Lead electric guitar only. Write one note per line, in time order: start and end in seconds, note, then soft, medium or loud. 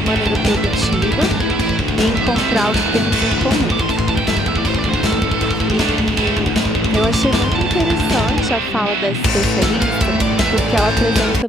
0.27 0.36 A5 loud
0.37 0.46 G5 loud
0.49 0.56 A5 medium
0.57 0.67 E5 medium
0.67 0.73 D5 medium
0.74 0.82 C5 loud
0.83 0.93 D5 medium
0.94 1.02 A4 medium
1.02 1.12 G4 medium
1.11 1.19 E4 medium
1.19 1.30 G4 medium
1.31 1.40 D4 medium
1.40 1.78 E4 loud
2.15 2.26 E5 loud
2.26 2.35 C5 loud
2.35 2.45 A4 medium
2.43 2.54 E5 medium
2.55 2.64 C5 medium
2.64 2.73 A4 medium
2.74 3.48 B4 loud
3.72 3.81 D6 loud
3.81 3.90 C6 loud
3.90 3.99 A5 medium
3.98 4.08 C6 loud
4.09 4.16 A5 loud
4.17 4.27 G5 loud
4.27 4.37 E5 loud
4.38 4.48 G5 loud
4.48 4.57 E5 loud
4.58 4.67 D5 loud
4.67 4.78 C5 medium
4.78 4.89 D5 medium
4.89 5.05 C5 loud
5.06 5.79 A4 loud
6.97 7.05 D6 loud
7.13 7.24 D6 loud
7.24 7.33 C6 medium
7.34 7.44 D6 loud
7.44 7.52 C6 loud
7.55 7.72 A5 loud
7.74 8.47 A5 loud
9.63 9.68 A4 medium
9.81 10.02 F5 loud
10.02 10.22 E5 loud
10.22 10.39 D5 medium
10.39 10.58 E5 loud
10.58 10.77 D5 loud
10.77 11.30 C5 medium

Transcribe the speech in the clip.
maneira produtiva e encontrar o que temos em comum. E eu achei muito interessante a fala dessa especialista, porque ela apresenta